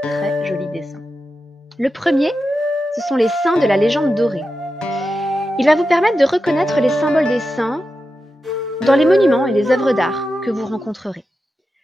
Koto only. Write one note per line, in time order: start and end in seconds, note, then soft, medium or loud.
0.03 2.39 D3 soft
3.56 6.06 D3 medium
4.81 7.24 G3 soft
6.46 8.82 D3 soft
6.68 8.23 A3 soft
6.89 8.43 D4 soft
7.07 8.63 F4 soft
7.25 8.82 A4 soft
8.82 10.91 C3 medium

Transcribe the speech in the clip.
très jolis dessins. Le premier, ce sont les saints de la légende dorée. Il va vous permettre de reconnaître les symboles des saints dans les monuments et les œuvres d'art que vous rencontrerez.